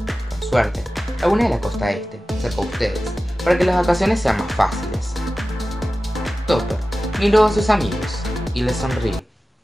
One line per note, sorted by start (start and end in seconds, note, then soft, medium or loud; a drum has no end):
0.00 1.85 A2 medium
0.00 1.85 E3 medium
0.09 kick loud
0.09 cross-stick medium
0.09 clap loud
0.09 closed hi-hat medium
0.20 closed hi-hat medium
0.31 0.41 A1 loud
0.31 open hi-hat medium
0.42 0.52 A1 medium
0.42 0.47 A4 medium
0.42 closed hi-hat medium
0.53 0.58 A3 medium
0.53 kick loud
0.53 closed hi-hat medium
0.64 closed hi-hat medium
0.75 0.85 A1 loud
0.75 kick medium
0.75 open hi-hat loud
0.86 0.97 A1 medium
0.86 cross-stick medium
0.86 closed hi-hat medium
0.97 kick loud
0.97 clap loud
0.97 closed hi-hat medium
1.08 1.16 C4 medium
1.08 cross-stick medium
1.08 closed hi-hat medium
1.19 1.29 A1 loud
1.19 clap medium
1.19 open hi-hat medium
1.30 1.41 A1 medium
1.30 1.35 A4 medium
1.30 cross-stick medium
1.30 closed hi-hat medium
1.41 1.49 A3 medium
1.41 kick loud
1.41 closed hi-hat loud
1.41 swell medium
1.52 closed hi-hat medium
1.63 1.74 A1 loud
1.63 1.68 A4 loud
1.63 cross-stick medium
1.63 open hi-hat loud
1.74 1.85 A1 medium
1.74 1.77 A3 loud
1.74 closed hi-hat medium
2.29 9.19 A2 medium
2.29 2.41 E3 medium
2.29 9.19 E3 medium
2.29 2.34 A3 loud
2.29 2.41 C4 medium
2.29 2.41 A4 medium
2.29 kick loud
2.29 closed hi-hat loud
2.29 crash loud
2.29 impact medium
2.29 shaker soft
2.40 closed hi-hat medium
2.51 2.62 A1 loud
2.51 open hi-hat loud
2.51 shaker medium
2.62 2.73 A1 medium
2.62 2.74 E3 loud
2.62 2.74 C4 medium
2.62 2.65 C4 medium
2.62 2.74 A4 loud
2.62 cross-stick medium
2.62 closed hi-hat medium
2.62 shaker soft
2.73 kick loud
2.73 clap loud
2.73 closed hi-hat medium
2.73 shaker soft
2.84 closed hi-hat medium
2.95 3.06 A1 loud
2.95 3.07 E3 medium
2.95 2.98 A3 medium
2.95 3.07 C4 medium
2.95 3.07 A4 medium
2.95 open hi-hat medium
2.95 shaker medium
3.06 3.17 A1 medium
3.06 3.12 F4 medium
3.06 cross-stick medium
3.06 closed hi-hat medium
3.06 shaker soft
3.17 kick loud
3.17 closed hi-hat loud
3.17 shaker soft
3.29 closed hi-hat medium
3.39 3.50 A1 loud
3.39 3.51 E3 loud
3.39 3.51 C4 loud
3.39 3.51 A4 loud
3.39 cross-stick medium
3.39 open hi-hat loud
3.39 shaker medium
3.51 3.61 A1 medium
3.51 3.54 C4 medium
3.51 closed hi-hat medium
3.51 shaker soft
3.61 3.67 A3 medium
3.61 kick loud
3.61 cross-stick medium
3.61 clap loud
3.61 closed hi-hat loud
3.61 shaker soft
3.73 4.03 E3 medium
3.73 4.03 C4 medium
3.73 4.03 A4 medium
3.73 closed hi-hat medium
3.84 3.94 A1 loud
3.84 3.87 A3 medium
3.84 open hi-hat medium
3.84 shaker medium
3.95 4.05 A1 medium
3.95 closed hi-hat medium
3.95 shaker soft
4.06 4.17 E3 medium
4.06 4.11 A3 loud
4.06 4.17 C4 medium
4.06 4.17 A4 medium
4.06 kick loud
4.06 closed hi-hat loud
4.06 shaker soft
4.17 closed hi-hat medium
4.28 4.38 A1 loud
4.28 kick medium
4.28 open hi-hat loud
4.28 shaker medium
4.39 4.50 A1 medium
4.39 4.50 E3 loud
4.39 4.50 C4 medium
4.39 4.42 C4 medium
4.39 4.50 A4 loud
4.39 cross-stick medium
4.39 closed hi-hat medium
4.39 shaker soft
4.50 kick loud
4.50 clap loud
4.50 closed hi-hat loud
4.50 shaker soft
4.61 closed hi-hat medium
4.72 4.82 A1 loud
4.72 4.83 E3 medium
4.72 4.75 A3 medium
4.72 4.83 C4 medium
4.72 4.83 A4 medium
4.72 clap medium
4.72 open hi-hat medium
4.72 shaker medium
4.83 4.94 A1 medium
4.83 4.88 F4 medium
4.83 cross-stick medium
4.83 closed hi-hat medium
4.83 shaker soft
4.94 kick loud
4.94 closed hi-hat loud
4.94 shaker soft
5.05 closed hi-hat medium
5.16 5.27 A1 loud
5.16 5.27 E3 loud
5.16 5.27 C4 medium
5.16 5.27 A4 loud
5.16 cross-stick medium
5.16 open hi-hat loud
5.16 shaker medium
5.27 5.38 A1 medium
5.27 5.30 C4 medium
5.27 closed hi-hat medium
5.27 shaker soft
5.38 5.43 A3 medium
5.38 kick loud
5.38 cross-stick medium
5.38 clap loud
5.38 closed hi-hat loud
5.38 shaker soft
5.49 5.79 E3 medium
5.49 5.79 C4 medium
5.49 5.79 A4 loud
5.49 closed hi-hat medium
5.60 5.71 A1 loud
5.60 5.63 A3 medium
5.60 open hi-hat loud
5.60 shaker medium
5.71 5.82 A1 medium
5.71 closed hi-hat medium
5.71 shaker soft
5.82 5.94 E3 medium
5.82 5.87 A3 loud
5.82 5.94 C4 medium
5.82 5.94 A4 medium
5.82 kick loud
5.82 closed hi-hat medium
5.82 shaker soft
5.93 closed hi-hat medium
6.04 6.15 A1 loud
6.04 open hi-hat loud
6.04 shaker medium
6.15 6.26 A1 medium
6.15 6.27 E3 loud
6.15 6.18 C4 medium
6.15 6.27 C4 medium
6.15 6.27 A4 loud
6.15 cross-stick medium
6.15 closed hi-hat medium
6.15 shaker soft
6.26 kick loud
6.26 clap loud
6.26 closed hi-hat loud
6.26 shaker soft
6.37 closed hi-hat medium
6.48 6.59 A1 loud
6.48 6.60 E3 medium
6.48 6.51 A3 medium
6.48 6.60 C4 medium
6.48 6.60 A4 medium
6.48 open hi-hat loud
6.48 shaker medium
6.59 6.70 A1 medium
6.59 6.64 F4 medium
6.59 cross-stick medium
6.59 closed hi-hat medium
6.59 shaker soft
6.70 kick loud
6.70 closed hi-hat loud
6.70 shaker soft
6.81 closed hi-hat medium
6.92 7.03 A1 loud
6.92 7.04 E3 loud
6.92 7.04 C4 medium
6.92 7.04 A4 loud
6.92 cross-stick medium
6.92 open hi-hat loud
6.92 shaker medium
7.03 7.14 A1 medium
7.03 7.07 C4 medium
7.03 closed hi-hat medium
7.03 shaker soft
7.14 7.20 A3 medium
7.14 kick loud
7.14 cross-stick medium
7.14 clap loud
7.14 closed hi-hat medium
7.14 shaker soft
7.25 7.56 E3 medium
7.25 7.56 C4 medium
7.25 7.56 A4 loud
7.25 closed hi-hat medium
7.36 7.47 A1 loud
7.36 7.40 A3 medium
7.36 open hi-hat loud
7.36 shaker medium
7.48 7.58 A1 medium
7.48 closed hi-hat medium
7.48 shaker soft
7.58 7.70 E3 medium
7.58 7.64 A3 loud
7.58 7.70 C4 medium
7.58 7.70 A4 medium
7.58 kick loud
7.58 closed hi-hat medium
7.58 shaker soft
7.70 closed hi-hat medium
7.80 7.91 A1 loud
7.80 kick medium
7.80 open hi-hat loud
7.80 shaker medium
7.92 8.02 A1 medium
7.92 8.03 E3 loud
7.92 8.03 C4 medium
7.92 7.95 C4 medium
7.92 8.03 A4 loud
7.92 cross-stick medium
7.92 closed hi-hat medium
7.92 shaker soft
8.03 kick loud
8.03 clap loud
8.03 closed hi-hat medium
8.03 shaker soft
8.14 cross-stick medium
8.14 closed hi-hat medium
8.25 8.35 A1 loud
8.25 8.36 E3 medium
8.25 8.28 A3 medium
8.25 8.36 C4 medium
8.25 8.36 A4 medium
8.25 clap medium
8.25 open hi-hat medium
8.25 shaker medium
8.36 8.47 A1 medium
8.36 8.41 F4 medium
8.36 cross-stick medium
8.36 closed hi-hat medium
8.36 shaker soft
8.47 kick loud
8.47 closed hi-hat medium
8.47 shaker soft
8.58 closed hi-hat soft
8.69 8.80 A1 loud
8.69 8.80 E3 loud
8.69 8.80 C4 medium
8.69 8.80 A4 loud
8.69 cross-stick loud
8.69 open hi-hat loud
8.69 shaker medium
8.80 8.91 A1 medium
8.80 8.83 C4 medium
8.80 closed hi-hat medium
8.80 shaker soft
8.91 8.96 A3 medium
8.91 kick loud
8.91 cross-stick loud
8.91 clap loud
8.91 closed hi-hat medium
8.91 shaker soft
9.02 9.19 E3 medium
9.02 9.19 C4 medium
9.02 9.19 A4 loud
9.02 closed hi-hat medium
9.13 9.19 A1 loud
9.13 9.16 A3 medium
9.13 open hi-hat medium
9.13 shaker medium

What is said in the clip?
con suerte. Alguna de la costa este cerca de ustedes para que las vacaciones sean más fáciles. Topper miró a sus amigos y les sonrió.